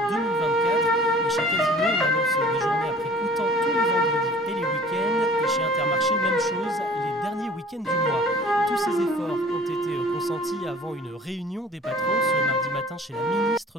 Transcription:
horsehead fiddle
Already playing: G#4
0.18 A#4
1.38 F5
1.59 D#5
1.79 F5
2.00 C5
2.41 A#4
2.61 G#4
2.81 A#4
3.01 A#4
4.62 C5
4.74 C5
4.83 A#4
5.43 C5
6.23 A#4
6.63 G#4
7.86 C5
8.06 A#4
8.26 C5
8.46 G#4
8.87 F4
9.08 D#4
9.29 F4
9.48 F4
11.84 D#5
11.91 C5
13.15 A#4

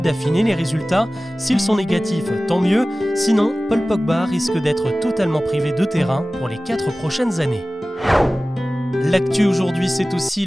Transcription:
steel-string acoustic guitar
Already playing: C3 C4
0.04 A4
0.24 B4
0.42 E4
0.80 B4
1.16 E4
1.52 G3
1.89 A3
2.26 G4
2.62 D4
3.00 G4
3.37 D4
3.73 A3
4.11 B3
4.48 A4
4.85 E4
5.22 A4
5.60 E4
5.97 F3
6.33 C4
6.71 G4
6.89 A4
7.08 F4
7.45 A4
7.82 F4
8.18 C3
8.56 B3
8.93 G4
9.30 E4
9.67 G4
10.04 E4

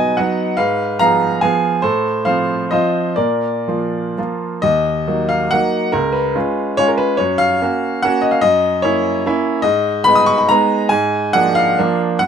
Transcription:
grand piano
Already playing: B2 F#3 B3 D#4 B4 D#5 G#5
0.17 F#3 B3 D#4 D#5 F#5
0.57 G#2 B4 F5
0.99 F3 B3 G#4 F5 A#5
1.41 F3 B3 G#4 F5 G#5
1.82 A2 A4 C5
2.25 F3 C4 F4 C5 F5
2.71 F3 C4 F4 C5 D#5
3.16 A#2 A#4 D5
3.68 F3 A#3 F4
4.18 F3 A#3 F4
4.62 D#2 D#5
5.08 F#3 A#3 D#4
5.29 F5
5.51 F#3 A#3 D#4 F#5
5.92 C#2 A#4
6.12 B4
6.35 G#3 C#4 F4
6.77 G#3 C#4 F4 C#5
6.88 A#4
6.98 B4
7.17 F#2 C#5
7.38 F5
7.62 A#3 C#4 F#4
8.03 A#3 C#4 F#4 F#5
8.22 D#5
8.31 F5
8.41 F#2 D#5
8.82 A#3 C#4 E4 C#5
9.26 A#3 C#4 E4
9.62 G#2 D#5
10.04 G#3 B3 D#4 B5
10.15 D#6
10.26 C#6
10.38 B5
10.49 G#3 B3 D#4 A#5
10.89 G#2 G#5
11.33 F3 A#3 D4 F#5
11.55 F5
11.78 F3 A#3 D4
12.19 F#2 F#5

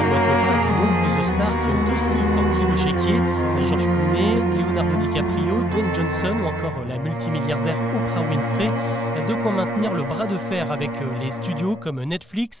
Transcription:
cello
Already playing: F#2 A#3 D#4 F#4
0.13 C#4
0.51 F2 A#3 G#4
0.71 F#3
0.90 F3
1.28 D#2 F#3 B3 F#4
1.49 A#3
1.69 G#3
1.89 A#3
2.08 G#3 F#4
2.51 F#3
2.93 F2 F3 C4 F4
3.36 D#3
3.57 F#3
3.77 F3 A#3
4.22 F#3
4.67 F2 F3 A3
4.93 A3
5.18 F#3
5.45 F3
5.71 D#3 C4 A4
6.87 A#2 A#3 C#4

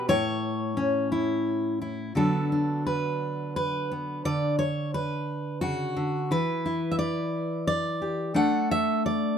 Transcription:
steel-string acoustic guitar
0.09 A2 C#5
0.77 C#4
1.12 E4
1.81 E4
2.15 D3 F#3 B3 D4 A4
2.52 D4
2.87 B4
3.56 B4
3.92 B3
4.25 D3 D5
4.59 C#5
4.94 B4
5.61 C#3 F#4
5.96 D3
6.31 E3 B4
6.66 E4
6.91 E5
6.99 D5
7.67 D5
8.02 G4
8.34 A3 D4 A4 F#5
8.71 E5
9.06 D5

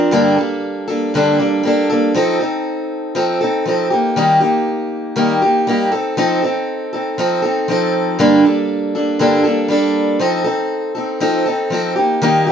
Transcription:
steel-string acoustic guitar
Already playing: F3 C4 D4 A#4
0.11 G2 D3 G3 A#3 D4 A4
0.37 G3 A#3 D4 A4
0.88 G3 A#3 D4 A4
1.14 G2 D3 G3 A#3 D4 A4
1.38 G3 A#3 D4 A4
1.63 G3 A#3 D4 A4
1.89 G3 A#3 D4 A4
2.14 F3 C4 D#4 A4
2.40 C4 D#4 A4
3.15 F3 C4 D#4 A4
3.41 C4 D#4 A4
3.66 F3 C4 D#4 A4
3.90 A#3 D#4 G4
4.16 D#3 G3 A#3 D#4 G4
4.40 A#3 D#4 G4
5.16 D#3 G3 A#3 D#4 G4
5.42 A#3 D#4 G4
5.67 G3 A#3 D#4 G4
5.92 C4 D#4 A4
6.17 F3 C4 D#4 A4
6.42 C4 D#4 A4
6.93 C4 D#4 A4
7.18 F3 C4 D#4 A4
7.42 C4 D#4 A4
7.68 F3 C4 D#4 A4
8.19 G2 D3 G3 A#3 D4 A4
8.44 G3 A4
8.95 G3 A#3 D4 A4
9.19 G2 D3 G3 A#3 D4 A4
9.44 G3 A#3 D4 A4
9.68 G3 A#3 D4 A4
10.19 F3 C4 D#4 A4
10.44 C4 D#4 A4
10.95 C4 D#4 A4
11.20 F3 C4 D#4 A4
11.46 C4 D#4 A4
11.70 F3 C4 D#4 A4
11.96 A#3 D#4 G4
12.22 D#3 G3 A#3 D#4 G4
12.46 D#4 G4

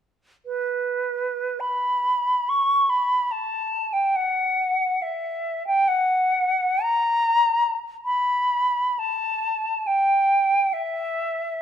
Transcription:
flute
0.46 B4
1.60 B5
2.49 C#6
2.89 B5
3.31 A5
3.93 G5
4.15 F#5
5.02 E5
5.67 G5
5.88 F#5
6.82 A#5
8.05 B5
8.99 A5
9.86 G5
10.73 E5

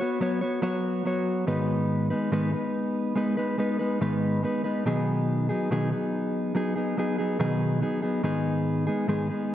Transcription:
clean electric guitar
0.00 B3 F#4 C#5
0.20 F#3 B3 F#4 C#5
0.41 B3 F#4 C#5
0.62 F#3 B3 F#4 C#5
1.05 F#3 B3 F#4 C#5
1.47 G#2 D#3 G#3 B3 D#4 B4
2.10 G#3 B3 D#4 B4
2.32 G#2 D#3 G#3 B3 D#4 B4
2.53 G#3 B3 D#4 B4
3.16 G#3 B3 D#4 B4
3.37 G#3 B3 D#4 B4
3.58 G#3 B3 D#4 B4
3.79 G#3 B3 D#4 B4
4.01 G#2 D#3 G#3 B3 D#4 B4
4.43 G#3 B3 D#4 B4
4.64 G#3 B3 D#4 B4
4.85 B2 D#3 F#3 B3 D#4 G#4
5.49 F#3 B3 D#4 G#4
5.71 B2 D#3 F#3 B3 D#4 G#4
5.92 F#3 B3 D#4 G#4
6.55 F#3 B3 D#4 G#4
6.76 F#3 B3 D#4 G#4
6.97 F#3 B3 D#4 G#4
7.18 F#3 B3 D#4 G#4
7.39 B2 D#3 F#3 B3 D#4 G#4
7.81 F#3 B3 D#4 G#4
8.02 F#3 B3 D#4 G#4
8.23 G#2 D#3 G#3 B3 D#4 G#4
8.87 G#3 B3 D#4 G#4
9.08 G#2 D#3 G#3 B3 D#4 G#4
9.30 G#3 B3 D#4 G#4

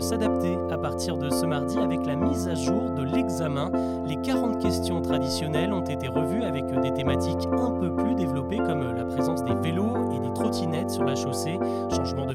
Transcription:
synth keys
Already playing: F2 C4 F4 A4 D5
0.25 C4 F4 A4 D5
1.31 C4 F4 A4 D5
1.76 C4 F4 A4 D5
2.21 F2 C4 F4 A4 E5
2.67 C4 F4 A4 E5
3.13 C4 F4 A4 E5
3.73 C4 F4 A4 E5
4.34 C4 F4 A4 E5
4.64 F2 C4 F4 A4 E5
5.10 C4 F4 A4 E5
5.55 C4 F4 A4 E5
6.15 C4 F4 A4 E5
6.76 C4 F4 A4 E5
7.06 F2 C4 F4 A4 D5
7.52 C4 F4 A4 D5
7.97 C4 F4 A4 D5
8.58 C4 F4 A4 F5
9.19 C4 F4 A4 D5
9.49 G2 B3 F4 G4 D5
9.94 B3 F4 G4 A4
10.40 B3 F4 G4 D5
11.00 B3 F4 G4 D5
11.61 B3 F4 G4 D5
11.91 F2 C4 F4 A4 E5

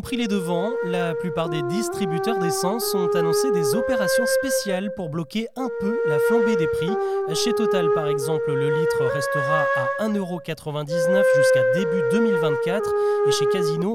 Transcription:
alto flute
0.03 A#4
1.45 F4
1.91 G4
2.82 G#4
3.73 C5
5.58 A#4
6.88 G4
7.31 G#4
8.20 A#4
9.09 C#5
10.89 C5
11.78 A#4
12.80 G#4

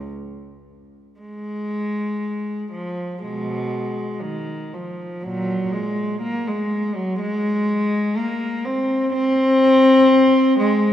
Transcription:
cello
Already playing: C#2
1.20 G#3
2.72 F3
3.23 B2 G#3
4.22 D#3
4.74 F3
5.23 A#2 F#3
5.72 G#3
6.21 A#3
6.48 G#3
6.96 F#3
7.20 G#3
8.17 A#3
8.65 C4
9.13 C4
10.59 G#3

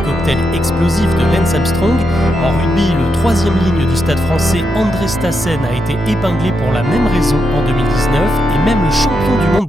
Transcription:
pipe organ
0.03 E1 E2 E5
0.32 E4
0.61 C4
0.91 G3
1.19 F5
1.48 E4
1.75 C4
2.03 G3
2.32 E1 E2 E5
2.60 E4
2.88 C4
3.16 G3
3.72 E4
4.00 C4
4.27 G3
4.55 A1 A2 E4
4.83 E4
5.11 C4
5.40 A3
5.97 E4
6.25 C4
6.53 A3
6.82 D1 D2 F4
7.10 D4
7.40 C4
7.68 A3
7.96 A4
8.24 D4
8.52 C4
8.80 A3
9.08 G1 G2 B4
9.37 F4

